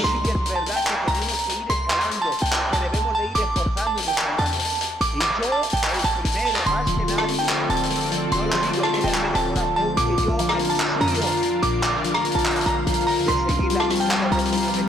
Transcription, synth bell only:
\new Staff \with { instrumentName = "Synth bell" } { \time 4/4 \key d \minor \tempo 4 = 145 c'''4~ c'''16 a''8 g''8. bes''4. | c'''4~ c'''16 a''8 g''8. a''4 a''8 | d'''4~ d'''16 a''8 g''8. a''4. | d'''4~ d'''16 a''8 g''8. a''4 a''8 |
c'''4~ c'''16 a''8 g''8. a''4. | c'''4~ c'''16 a''8 g''8. a''4 a''8 | d'''4~ d'''16 bes''8 a''8. bes''4. | d'''4~ d'''16 bes''8 a''8. bes''4 bes''8 |
c'''4~ c'''16 a''8 g''8. bes''4. | }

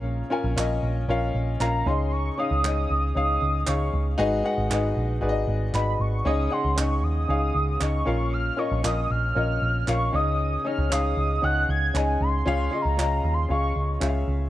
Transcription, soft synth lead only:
\new Staff \with { instrumentName = "Soft synth lead" } { \time 4/4 \key des \major \tempo 4 = 116 r2. bes''8 c'''8 | des'''8 ees'''4. ees'''4 des'''8. r16 | r2. ces'''8 des'''8 | ees'''8 c'''8 des'''8 ees'''4. des'''4 |
f'''8 des'''8 ees'''8 f'''4. des'''8 ees'''8~ | ees'''8 f'''8 ees'''4 ges'''8 aes'''8 aes''8 c'''8~ | \tuplet 3/2 { c'''4 bes''8~ bes''4 c'''8 } des'''4 r4 | }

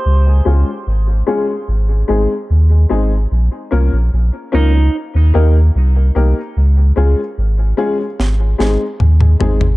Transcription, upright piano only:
\new Staff \with { instrumentName = "Upright piano" } { \time 4/4 \key des \lydian \tempo 4 = 74 r8 <aes des' f' aes'>16 r8. <aes des' f' aes'>16 <f' aes'>16 r8 <aes c' ees' aes'>16 r8. <aes c' ees' aes'>16 r16 | r8 <bes des' f' bes'>16 r8. <bes des' f' bes'>16 <f' bes'>16 r8 <bes ees' g' bes'>16 r8. <bes ees' g' bes'>16 r16 | r8 <aes des' f' aes'>16 r8. <aes des' f' aes'>16 <f' aes'>16 r8 <aes c' ees' aes'>16 r8. <aes c' ees' aes'>16 r16 | }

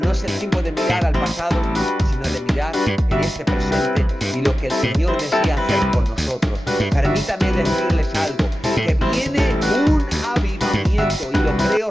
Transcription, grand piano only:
\new Staff \with { instrumentName = "Grand piano" } { \time 4/4 \key g \major \tempo 4 = 122 <g c' e' b'>4. <g c' e' a'>16 r8 <g c' e' c''>16 r8 <g c' e' a'>8 <g d' fis' b'>8~ | <g d' fis' b'>4. <g d' fis' b'>16 r8 <g d' fis' e''>16 r8 <g d' fis' b'>8 <g c' e' b'>8~ | <g c' e' b'>4. <g c' e' a'>16 r8 <g c' e' c''>16 r16 <g c' e' a'>16 r16 <g c' e' b'>8. | r4. <g d' fis' b'>16 r8 <g d' fis' e''>16 r8 <g d' fis' b'>8 <g c' e' b'>8~ |
<g c' e' b'>4. <g c' e' a'>16 r8 <g c' e' c''>16 r8 <g c' e' a'>8 <g d' fis' b'>8~ | <g d' fis' b'>4. <g d' fis' b'>16 r8 <g d' fis' e''>16 r8 <g d' fis' b'>8 <g c' e' b'>8 | }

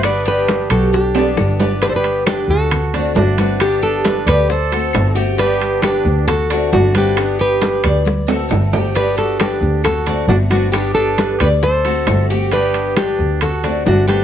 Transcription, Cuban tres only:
\new Staff \with { instrumentName = "Cuban tres" } { \time 4/4 \key g \major \tempo 4 = 135 b'8 d'4 g'4 d'4 b'8 | d'4 b'8 r4 d'4 b'8~ | b'8 g'8 b'8 d''4 a'4 g'8 | d'4 b'8 r4 d'4 b'8~ |
b'8 g'8 b'8 d''4 a'4 g'8 | d'4 b'8 r4 d'4 b'8~ | b'8 g'8 b'8 d''4 a'4 g'8 | d'4 b'8 r4 d'4 b'8 | }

